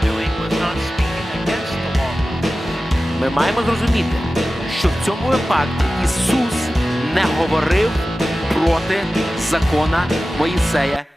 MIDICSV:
0, 0, Header, 1, 4, 480
1, 0, Start_track
1, 0, Key_signature, 4, "major"
1, 0, Tempo, 479616
1, 24, Time_signature, 4, 2, 24, 8
1, 10970, End_track
2, 0, Start_track
2, 0, Title_t, "Distorted electric guitar"
2, 0, Program_c, 0, 30
2, 13, Note_on_c, 0, 45, 74
2, 22, Note_on_c, 0, 52, 80
2, 451, Note_off_c, 0, 45, 0
2, 456, Note_off_c, 0, 52, 0
2, 501, Note_on_c, 0, 45, 75
2, 505, Note_on_c, 0, 52, 87
2, 719, Note_off_c, 0, 45, 0
2, 721, Note_off_c, 0, 52, 0
2, 749, Note_on_c, 0, 45, 70
2, 755, Note_on_c, 0, 52, 81
2, 964, Note_off_c, 0, 45, 0
2, 967, Note_off_c, 0, 52, 0
2, 982, Note_on_c, 0, 45, 78
2, 986, Note_on_c, 0, 54, 83
2, 1418, Note_off_c, 0, 45, 0
2, 1419, Note_off_c, 0, 54, 0
2, 1462, Note_on_c, 0, 45, 78
2, 1469, Note_on_c, 0, 52, 87
2, 1682, Note_off_c, 0, 45, 0
2, 1685, Note_off_c, 0, 52, 0
2, 1706, Note_on_c, 0, 45, 77
2, 1709, Note_on_c, 0, 52, 84
2, 1924, Note_off_c, 0, 45, 0
2, 1926, Note_off_c, 0, 52, 0
2, 1944, Note_on_c, 0, 40, 79
2, 1947, Note_on_c, 0, 47, 88
2, 2380, Note_off_c, 0, 40, 0
2, 2382, Note_off_c, 0, 47, 0
2, 2428, Note_on_c, 0, 40, 66
2, 2430, Note_on_c, 0, 47, 82
2, 2646, Note_off_c, 0, 40, 0
2, 2647, Note_off_c, 0, 47, 0
2, 2659, Note_on_c, 0, 40, 71
2, 2668, Note_on_c, 0, 47, 77
2, 2882, Note_off_c, 0, 40, 0
2, 2887, Note_off_c, 0, 47, 0
2, 2910, Note_on_c, 0, 40, 74
2, 2912, Note_on_c, 0, 49, 73
2, 3344, Note_off_c, 0, 40, 0
2, 3345, Note_off_c, 0, 49, 0
2, 3403, Note_on_c, 0, 40, 69
2, 3403, Note_on_c, 0, 47, 78
2, 3615, Note_off_c, 0, 40, 0
2, 3615, Note_off_c, 0, 47, 0
2, 3638, Note_on_c, 0, 40, 76
2, 3650, Note_on_c, 0, 47, 83
2, 3853, Note_off_c, 0, 40, 0
2, 3858, Note_off_c, 0, 47, 0
2, 3882, Note_on_c, 0, 40, 85
2, 3886, Note_on_c, 0, 47, 82
2, 4312, Note_off_c, 0, 40, 0
2, 4313, Note_off_c, 0, 47, 0
2, 4357, Note_on_c, 0, 40, 78
2, 4359, Note_on_c, 0, 47, 82
2, 4573, Note_off_c, 0, 40, 0
2, 4574, Note_off_c, 0, 47, 0
2, 4596, Note_on_c, 0, 40, 67
2, 4605, Note_on_c, 0, 47, 76
2, 4813, Note_off_c, 0, 40, 0
2, 4817, Note_off_c, 0, 47, 0
2, 4845, Note_on_c, 0, 40, 77
2, 4848, Note_on_c, 0, 49, 74
2, 5274, Note_off_c, 0, 40, 0
2, 5275, Note_off_c, 0, 49, 0
2, 5311, Note_on_c, 0, 40, 65
2, 5320, Note_on_c, 0, 47, 84
2, 5531, Note_off_c, 0, 40, 0
2, 5535, Note_off_c, 0, 47, 0
2, 5555, Note_on_c, 0, 40, 64
2, 5567, Note_on_c, 0, 47, 83
2, 5772, Note_off_c, 0, 40, 0
2, 5778, Note_off_c, 0, 47, 0
2, 5811, Note_on_c, 0, 47, 75
2, 5812, Note_on_c, 0, 54, 77
2, 6236, Note_off_c, 0, 47, 0
2, 6237, Note_off_c, 0, 54, 0
2, 6279, Note_on_c, 0, 47, 74
2, 6282, Note_on_c, 0, 54, 85
2, 6494, Note_off_c, 0, 47, 0
2, 6496, Note_off_c, 0, 54, 0
2, 6521, Note_on_c, 0, 47, 75
2, 6528, Note_on_c, 0, 54, 78
2, 6735, Note_off_c, 0, 47, 0
2, 6739, Note_off_c, 0, 54, 0
2, 6763, Note_on_c, 0, 47, 68
2, 6769, Note_on_c, 0, 56, 81
2, 7192, Note_off_c, 0, 47, 0
2, 7195, Note_off_c, 0, 56, 0
2, 7234, Note_on_c, 0, 47, 78
2, 7239, Note_on_c, 0, 54, 72
2, 7452, Note_off_c, 0, 47, 0
2, 7454, Note_off_c, 0, 54, 0
2, 7477, Note_on_c, 0, 47, 64
2, 7483, Note_on_c, 0, 54, 81
2, 7693, Note_off_c, 0, 47, 0
2, 7696, Note_off_c, 0, 54, 0
2, 7719, Note_on_c, 0, 45, 78
2, 7722, Note_on_c, 0, 52, 83
2, 8149, Note_off_c, 0, 45, 0
2, 8150, Note_off_c, 0, 52, 0
2, 8197, Note_on_c, 0, 45, 76
2, 8207, Note_on_c, 0, 52, 86
2, 8411, Note_off_c, 0, 45, 0
2, 8416, Note_off_c, 0, 52, 0
2, 8426, Note_on_c, 0, 45, 70
2, 8433, Note_on_c, 0, 52, 87
2, 8646, Note_off_c, 0, 45, 0
2, 8649, Note_off_c, 0, 52, 0
2, 8663, Note_on_c, 0, 45, 81
2, 8668, Note_on_c, 0, 54, 84
2, 9099, Note_off_c, 0, 45, 0
2, 9102, Note_off_c, 0, 54, 0
2, 9133, Note_on_c, 0, 45, 75
2, 9135, Note_on_c, 0, 52, 78
2, 9358, Note_off_c, 0, 45, 0
2, 9359, Note_off_c, 0, 52, 0
2, 9376, Note_on_c, 0, 45, 81
2, 9382, Note_on_c, 0, 52, 92
2, 9598, Note_off_c, 0, 45, 0
2, 9602, Note_off_c, 0, 52, 0
2, 9622, Note_on_c, 0, 40, 81
2, 9627, Note_on_c, 0, 47, 89
2, 10056, Note_off_c, 0, 40, 0
2, 10059, Note_off_c, 0, 47, 0
2, 10093, Note_on_c, 0, 40, 76
2, 10097, Note_on_c, 0, 47, 88
2, 10315, Note_off_c, 0, 40, 0
2, 10317, Note_off_c, 0, 47, 0
2, 10337, Note_on_c, 0, 40, 74
2, 10340, Note_on_c, 0, 47, 91
2, 10557, Note_off_c, 0, 40, 0
2, 10558, Note_off_c, 0, 47, 0
2, 10575, Note_on_c, 0, 45, 68
2, 10576, Note_on_c, 0, 52, 82
2, 10970, Note_off_c, 0, 45, 0
2, 10970, Note_off_c, 0, 52, 0
2, 10970, End_track
3, 0, Start_track
3, 0, Title_t, "Fingered electric bass"
3, 0, Program_c, 1, 33
3, 24, Note_on_c, 1, 45, 87
3, 210, Note_off_c, 1, 45, 0
3, 381, Note_on_c, 1, 33, 88
3, 662, Note_off_c, 1, 33, 0
3, 745, Note_on_c, 1, 37, 96
3, 838, Note_off_c, 1, 37, 0
3, 986, Note_on_c, 1, 33, 81
3, 1172, Note_off_c, 1, 33, 0
3, 1341, Note_on_c, 1, 33, 80
3, 1530, Note_off_c, 1, 33, 0
3, 1716, Note_on_c, 1, 30, 83
3, 1949, Note_off_c, 1, 30, 0
3, 1949, Note_on_c, 1, 28, 104
3, 2229, Note_off_c, 1, 28, 0
3, 2318, Note_on_c, 1, 28, 77
3, 2502, Note_off_c, 1, 28, 0
3, 2679, Note_on_c, 1, 32, 106
3, 2863, Note_off_c, 1, 32, 0
3, 2917, Note_on_c, 1, 40, 89
3, 3194, Note_off_c, 1, 40, 0
3, 3280, Note_on_c, 1, 32, 83
3, 3557, Note_off_c, 1, 32, 0
3, 3638, Note_on_c, 1, 28, 77
3, 3823, Note_off_c, 1, 28, 0
3, 3880, Note_on_c, 1, 40, 94
3, 4064, Note_off_c, 1, 40, 0
3, 4245, Note_on_c, 1, 28, 101
3, 4520, Note_off_c, 1, 28, 0
3, 4606, Note_on_c, 1, 32, 89
3, 4695, Note_off_c, 1, 32, 0
3, 4842, Note_on_c, 1, 28, 93
3, 5026, Note_off_c, 1, 28, 0
3, 5207, Note_on_c, 1, 28, 83
3, 5390, Note_off_c, 1, 28, 0
3, 5569, Note_on_c, 1, 28, 74
3, 5805, Note_off_c, 1, 28, 0
3, 5805, Note_on_c, 1, 35, 92
3, 6081, Note_off_c, 1, 35, 0
3, 6167, Note_on_c, 1, 35, 89
3, 6349, Note_off_c, 1, 35, 0
3, 6525, Note_on_c, 1, 39, 96
3, 6708, Note_off_c, 1, 39, 0
3, 6760, Note_on_c, 1, 47, 89
3, 7038, Note_off_c, 1, 47, 0
3, 7124, Note_on_c, 1, 39, 80
3, 7400, Note_off_c, 1, 39, 0
3, 7475, Note_on_c, 1, 35, 75
3, 7661, Note_off_c, 1, 35, 0
3, 7720, Note_on_c, 1, 33, 90
3, 7904, Note_off_c, 1, 33, 0
3, 8077, Note_on_c, 1, 33, 88
3, 8354, Note_off_c, 1, 33, 0
3, 8434, Note_on_c, 1, 37, 93
3, 8527, Note_off_c, 1, 37, 0
3, 8674, Note_on_c, 1, 33, 86
3, 8859, Note_off_c, 1, 33, 0
3, 9035, Note_on_c, 1, 33, 76
3, 9219, Note_off_c, 1, 33, 0
3, 9392, Note_on_c, 1, 33, 77
3, 9633, Note_off_c, 1, 33, 0
3, 9633, Note_on_c, 1, 28, 104
3, 9909, Note_off_c, 1, 28, 0
3, 9983, Note_on_c, 1, 28, 91
3, 10170, Note_off_c, 1, 28, 0
3, 10343, Note_on_c, 1, 32, 98
3, 10529, Note_off_c, 1, 32, 0
3, 10586, Note_on_c, 1, 33, 90
3, 10863, Note_off_c, 1, 33, 0
3, 10937, Note_on_c, 1, 37, 85
3, 10970, Note_off_c, 1, 37, 0
3, 10970, End_track
4, 0, Start_track
4, 0, Title_t, "Drums"
4, 23, Note_on_c, 9, 36, 120
4, 26, Note_on_c, 9, 46, 54
4, 123, Note_off_c, 9, 36, 0
4, 126, Note_off_c, 9, 46, 0
4, 265, Note_on_c, 9, 36, 66
4, 365, Note_off_c, 9, 36, 0
4, 506, Note_on_c, 9, 46, 52
4, 517, Note_on_c, 9, 38, 99
4, 606, Note_off_c, 9, 46, 0
4, 617, Note_off_c, 9, 38, 0
4, 984, Note_on_c, 9, 46, 56
4, 986, Note_on_c, 9, 36, 112
4, 1084, Note_off_c, 9, 46, 0
4, 1086, Note_off_c, 9, 36, 0
4, 1463, Note_on_c, 9, 46, 44
4, 1474, Note_on_c, 9, 38, 101
4, 1564, Note_off_c, 9, 46, 0
4, 1575, Note_off_c, 9, 38, 0
4, 1949, Note_on_c, 9, 46, 51
4, 1950, Note_on_c, 9, 36, 118
4, 2049, Note_off_c, 9, 46, 0
4, 2050, Note_off_c, 9, 36, 0
4, 2192, Note_on_c, 9, 36, 73
4, 2292, Note_off_c, 9, 36, 0
4, 2425, Note_on_c, 9, 46, 46
4, 2436, Note_on_c, 9, 38, 97
4, 2525, Note_off_c, 9, 46, 0
4, 2536, Note_off_c, 9, 38, 0
4, 2909, Note_on_c, 9, 46, 51
4, 2915, Note_on_c, 9, 36, 105
4, 3009, Note_off_c, 9, 46, 0
4, 3015, Note_off_c, 9, 36, 0
4, 3391, Note_on_c, 9, 46, 46
4, 3402, Note_on_c, 9, 38, 92
4, 3491, Note_off_c, 9, 46, 0
4, 3502, Note_off_c, 9, 38, 0
4, 3873, Note_on_c, 9, 46, 62
4, 3880, Note_on_c, 9, 36, 105
4, 3973, Note_off_c, 9, 46, 0
4, 3980, Note_off_c, 9, 36, 0
4, 4119, Note_on_c, 9, 36, 68
4, 4219, Note_off_c, 9, 36, 0
4, 4354, Note_on_c, 9, 46, 54
4, 4365, Note_on_c, 9, 38, 112
4, 4454, Note_off_c, 9, 46, 0
4, 4465, Note_off_c, 9, 38, 0
4, 4835, Note_on_c, 9, 46, 49
4, 4842, Note_on_c, 9, 36, 110
4, 4935, Note_off_c, 9, 46, 0
4, 4942, Note_off_c, 9, 36, 0
4, 5323, Note_on_c, 9, 46, 46
4, 5334, Note_on_c, 9, 38, 103
4, 5424, Note_off_c, 9, 46, 0
4, 5435, Note_off_c, 9, 38, 0
4, 5794, Note_on_c, 9, 46, 55
4, 5803, Note_on_c, 9, 36, 110
4, 5894, Note_off_c, 9, 46, 0
4, 5903, Note_off_c, 9, 36, 0
4, 6042, Note_on_c, 9, 36, 74
4, 6142, Note_off_c, 9, 36, 0
4, 6282, Note_on_c, 9, 46, 48
4, 6293, Note_on_c, 9, 38, 107
4, 6382, Note_off_c, 9, 46, 0
4, 6393, Note_off_c, 9, 38, 0
4, 6754, Note_on_c, 9, 46, 50
4, 6761, Note_on_c, 9, 36, 98
4, 6854, Note_off_c, 9, 46, 0
4, 6861, Note_off_c, 9, 36, 0
4, 6892, Note_on_c, 9, 38, 31
4, 6992, Note_off_c, 9, 38, 0
4, 7233, Note_on_c, 9, 46, 47
4, 7244, Note_on_c, 9, 38, 90
4, 7333, Note_off_c, 9, 46, 0
4, 7344, Note_off_c, 9, 38, 0
4, 7715, Note_on_c, 9, 46, 57
4, 7718, Note_on_c, 9, 36, 111
4, 7815, Note_off_c, 9, 46, 0
4, 7818, Note_off_c, 9, 36, 0
4, 7957, Note_on_c, 9, 36, 73
4, 8057, Note_off_c, 9, 36, 0
4, 8200, Note_on_c, 9, 46, 54
4, 8211, Note_on_c, 9, 38, 106
4, 8300, Note_off_c, 9, 46, 0
4, 8311, Note_off_c, 9, 38, 0
4, 8672, Note_on_c, 9, 46, 55
4, 8674, Note_on_c, 9, 36, 100
4, 8772, Note_off_c, 9, 46, 0
4, 8774, Note_off_c, 9, 36, 0
4, 9152, Note_on_c, 9, 46, 54
4, 9163, Note_on_c, 9, 38, 101
4, 9252, Note_off_c, 9, 46, 0
4, 9263, Note_off_c, 9, 38, 0
4, 9627, Note_on_c, 9, 46, 56
4, 9628, Note_on_c, 9, 36, 109
4, 9727, Note_off_c, 9, 46, 0
4, 9728, Note_off_c, 9, 36, 0
4, 9869, Note_on_c, 9, 36, 72
4, 9969, Note_off_c, 9, 36, 0
4, 10103, Note_on_c, 9, 46, 53
4, 10114, Note_on_c, 9, 38, 107
4, 10203, Note_off_c, 9, 46, 0
4, 10214, Note_off_c, 9, 38, 0
4, 10578, Note_on_c, 9, 46, 52
4, 10584, Note_on_c, 9, 36, 103
4, 10678, Note_off_c, 9, 46, 0
4, 10684, Note_off_c, 9, 36, 0
4, 10970, End_track
0, 0, End_of_file